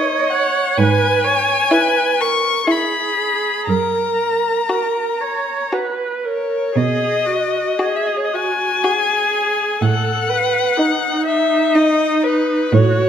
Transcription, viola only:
Already playing: C#5
0.78 B4
1.24 C#5
1.72 B4
2.20 A#4
2.69 G#4
3.69 A#4
4.70 A#4
5.21 C#5
5.73 B4
6.24 A#4
6.75 G#4
7.26 F#4
7.79 G#4
8.33 F#4
8.83 G#4
9.81 A4
10.29 B4
10.77 D#4
12.72 F#4

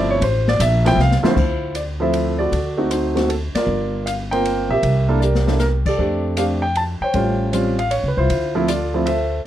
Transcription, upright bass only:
Already playing: G1
0.21 A1
0.60 A#1
0.97 C2
1.22 muted upright bass stroke
1.37 D2
2.52 D2
3.55 muted upright bass stroke
3.67 G1
4.69 A#1
4.83 C2
5.99 F2
7.01 muted upright bass stroke
7.14 A1
8.04 C#2
8.17 C2
8.30 D2

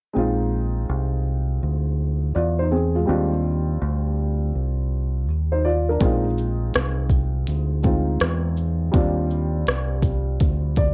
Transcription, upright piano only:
0.13 G#3 C4 D#4
0.18 F4
2.35 F4 D5
2.59 D#4 C5
2.71 C4 G#4
2.95 G#3 F4
3.06 G3 C4 D4
3.10 F4
5.52 D#4 C5
5.65 F4 D5
5.89 D4 A#4
5.99 G#3 C4 D#4
6.04 F4
7.83 G#3 C4 D#4 F4
8.92 G3 C4 D4
8.96 F4
10.78 D5

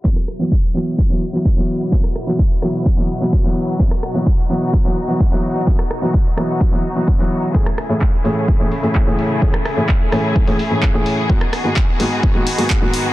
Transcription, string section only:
0.04 B2 F#3 E4 F#4
3.80 D#4
7.54 C#3 A3 E4 G#4
11.29 D#3 B3 F#4

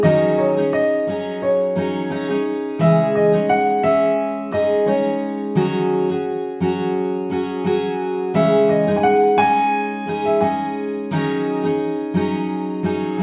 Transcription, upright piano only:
0.03 D#5
0.38 C#5
0.73 D#5
1.42 C#5
2.81 E5
3.15 D#5
3.49 F#5
3.83 E5
4.52 D#5
4.86 C#5
8.35 E5
8.69 D#5
8.96 G#5
9.03 F#5
9.38 G#5
10.25 E5
10.41 G#5

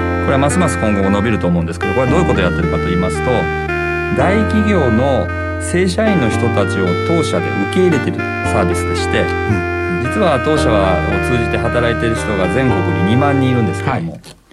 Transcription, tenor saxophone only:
Already playing: C4
0.49 C4
1.02 C4
1.82 G4
2.35 A#4
2.62 A4
3.15 G4
3.68 F4
4.21 D#4
4.74 D#4
5.28 D#4
6.07 G4
6.60 A#4
6.86 A4
7.39 G4
7.92 D4
8.18 F4
8.72 A4
8.98 G4
9.51 F4
10.04 D#4
10.31 D#4
10.84 G4
11.11 F4
11.64 D#4
12.17 D4
12.43 G4

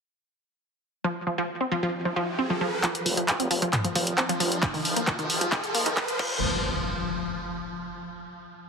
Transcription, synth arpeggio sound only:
1.04 F3
1.27 F3
1.38 F3
1.61 C4
1.72 F3
1.83 F3
2.05 F3
2.16 F3
2.39 C4
2.50 F3
2.61 F3
2.83 F3
3.06 F3
3.17 F3
3.40 C4
3.51 F3
3.62 F3
3.84 F3
3.95 F3
4.18 C4
4.29 F3
4.40 F3
4.63 F3
4.74 D#3
4.96 A#3
5.07 D#3
5.19 D#3
5.41 F3
5.52 D#3
5.74 A#3
5.86 D#3
5.97 D#3
6.19 F3

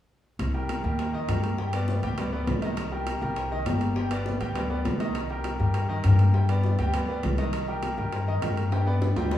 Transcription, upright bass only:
0.39 C2
0.84 D#2
1.28 G2
2.03 D2
2.47 C2
3.22 C2
3.66 G1
4.40 D2
4.85 C2
5.59 G2
6.04 G2
6.79 D2
7.24 C2
7.98 G2
8.42 G2
9.16 D2

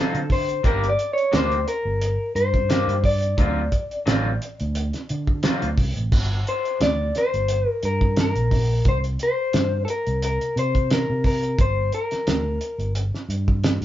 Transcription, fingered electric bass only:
0.14 D3
0.64 G1
1.33 D2
1.85 G1
2.35 G2
2.88 G2
3.38 D2
4.06 A1
4.61 D2
5.10 D3
5.63 D2
5.78 C2
5.97 A1
6.12 G1
6.80 D2
7.34 G1
7.83 G2
8.35 A#1
8.86 C2
9.54 G2
10.07 C2
10.56 C3
11.10 C3
11.59 G1
12.27 D2
12.78 G1
13.29 G2
13.81 G2

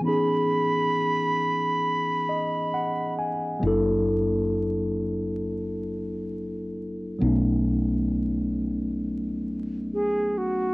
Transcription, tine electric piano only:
0.00 E3 B3 C#4
0.06 D#4 G#4
2.29 D#5
2.74 F#5
3.19 G#5
3.59 F#3 A#3 D4
3.65 E4 A4
7.19 F#3 B3 C#4
7.24 A3 D#4

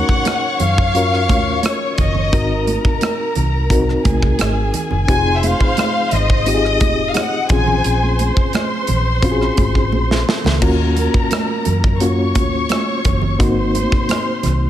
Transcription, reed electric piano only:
Already playing: C#4 D#4 F#4 A#4
0.95 C#4 F4 F#4 A#4
2.32 C4 D#4 F#4 A#4
3.70 C4 D#4 F#4 A#4
5.08 C4 D#4 F4 G4
6.46 C4 D#4 F4 G4
6.54 G#4
7.50 C4 C#4 F4 G#4
9.23 C4 C#4 F4 F#4
9.31 G#4
10.61 A#3 C#4 F4 F#4
12.00 A#3 C#4 F4 F#4
13.39 A#3 C4 D#4 F#4

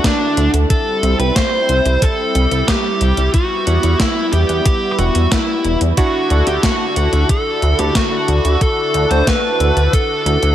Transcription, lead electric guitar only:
0.05 D4
0.70 A4
1.20 B4
1.36 C5
2.03 A4
2.68 G4
3.34 F#4
4.00 E4
4.33 G4
4.66 G4
4.92 G4
4.99 F#4
5.32 E4
5.99 F#4
6.48 G4
6.64 F#4
7.30 A4
7.80 G4
7.96 F#4
8.62 A4
9.11 C5
9.28 B4
9.94 A4

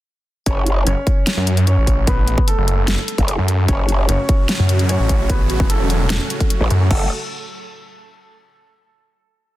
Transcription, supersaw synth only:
3.69 A2 C#3 F#3 C#4 F#4
6.91 C#3 F#3 A3 F#4 A4

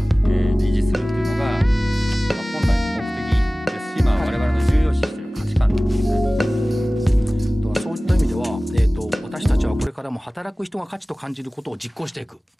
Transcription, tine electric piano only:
Already playing: G#3 B3 C#4 D#4 F4
0.24 G#3 A#3 C#4 F4
0.28 F#4
0.93 A3 B3 C4 E4 F#4
1.60 F3 G#3 B3 D#4
1.65 F4
2.60 F#3 A#3
2.64 C#4 D#4
2.68 F5
3.96 G#3 B3
4.00 C#4 D#4
4.05 F4
5.69 G#3 A3 C#4 F4
5.73 A#3 F#4
6.37 A3 B3 C4 E4
6.41 F#4
7.05 G#3 A#3 B3 D#4
7.09 F4
8.05 F#3 A#3
8.10 C#4 D#4
8.14 E4
8.20 F4
9.42 G#3 B3
9.46 C#4 D#4
9.50 E4
9.57 F4

